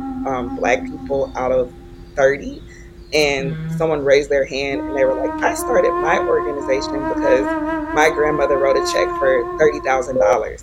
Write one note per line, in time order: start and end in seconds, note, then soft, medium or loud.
0.00 1.17 C4 medium
0.00 1.86 F4 soft
4.71 5.60 D#4 medium
5.59 6.61 F4 medium
6.59 8.07 D#4 medium
8.06 9.95 F4 medium
10.16 10.33 C5 soft
10.21 10.33 D#5 soft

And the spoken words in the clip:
um, Black people out of 30. And mm-hmm. someone raised their hand and they were like, I started my organization because my grandmother wrote a check for $30,000.